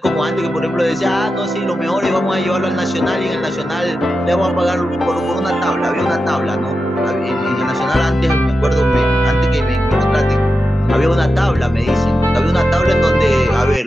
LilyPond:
<<
  \new Staff \with { instrumentName = "Grand piano" } { \time 6/8 \key c \major \tempo 4. = 61 << { r2. | r2. | r2 r16 <g'' c'''>16 <a'' d'''>16 <e'' a''>16~ | <e'' a''>16 r4. r16 <b'' e'''>16 <c''' f'''>16 <a'' d'''>16 <g'' c'''>16~ |
<g'' c'''>16 r2 r8. | r2. | r2. | } \\ { <c' g' b' e''>4. <c' g' b' fis'' g''>4. | <c' g' a' e'' f''>4. <c' gis' bes' ees'' e''>4. | <d' a' c'' e'' f''>4. <d' a' c'' g''>4. | <f' a' c'' f'' g''>4. <f' a' b' c'' d''>4. |
<c' g' b' e''>4. <c' g' b' ees'' e''>4. | <a f' g' c''>4. <bes e' gis' c''>4. | <aes a d' f' c''>4. <g a d' f' c''>4. | } >> }
  \new Staff \with { instrumentName = "Grand piano" } { \clef bass \time 6/8 \key c \major <c, c>2. | <g,, g,>4. <c, c>4. | <f,, f,>2. | <g,, g,>2. |
c4. r4. | g,4. c4. | r2. | }
  \new Staff \with { instrumentName = "Tonewheel organ" } { \time 6/8 \key c \major << { r2. | r2. | r2 r16 <f'' a''>16 <d'' f''>16 <b' d''>16~ | <b' d''>16 r4. r16 <f'' a''>16 <d'' f''>16 <c'' e''>16 <b' d''>16~ |
<b' d''>16 r2 r8. | r2. | r2. | } \\ { <g c' e' b'>2. | <g c' f' a'>4. <gis c' ees' e' bes'>4. | <f c' d' a'>2. | <g c' f' a'>2. |
r2. | r2. | r2. | } >> }
  \new Staff \with { instrumentName = "Horn section" } { \time 6/8 \key c \major << { r2. | r2. | r2. | r2. |
r8 g'8 b'4. a'8 | g'4 r2 | r8 a'8 c''4. g'8 | } \\ { r2. | r2. | r2. | r2. |
r4 <e' g'>4. r8 | <c' d'>4. r4. | r4 a'4. r8 | } >> }
  \new Staff \with { instrumentName = "Fingered electric bass" } { \clef bass \time 6/8 \key c \major r2. | r2. | r2. | r2. |
c,4. b,,4 fis,,8 | g,,4. c,4 e,,8 | f,,4. e,,4 fis,,8 | }
>>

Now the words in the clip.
como antes que por ejemplo decía, ah, no, sí, lo mejor y vamos a llevarlo al Nacional y en el Nacional le vamos a pagar por, por una tabla, había una tabla, ¿no? en, el Nacional antes, me acuerdo, antes que me, me, contraten, había una tabla, me dicen, había una tabla en donde, a ver,